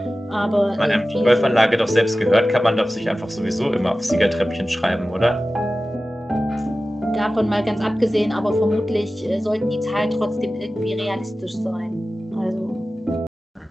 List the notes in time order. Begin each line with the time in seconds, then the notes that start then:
Already playing: G2 E5
0.05 B3
0.41 A3
0.78 D3 D5
1.15 A3 B4
1.53 B3
1.88 A2 A4
2.26 B3 B4
2.63 A3
3.01 E3
3.37 A3
3.74 B3
4.09 E2 D5
4.46 B3
4.84 G#3
5.19 B2 E5
5.55 G#3 G#5
5.94 B3
6.30 D2 G5
6.66 D4
7.02 A3 F5
7.40 A2
7.76 A3
8.13 D4
8.50 G2 A4
8.88 B3
9.26 A3
9.61 D3 B4
9.98 A3 B4
10.37 B3
10.76 A2 A4
11.15 B3
11.54 A3
11.92 E3
12.31 A3
12.69 B3
13.07 E2 E5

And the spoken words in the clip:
Aber man die Golfanlage so doch selbst gehört, kann man doch sich einfach sowieso immer auf Siegertreppchen schreiben, oder? Davon mal ganz abgesehen, aber vermutlich äh, sollten die Zahlen trotzdem irgendwie realistisch sein. Also.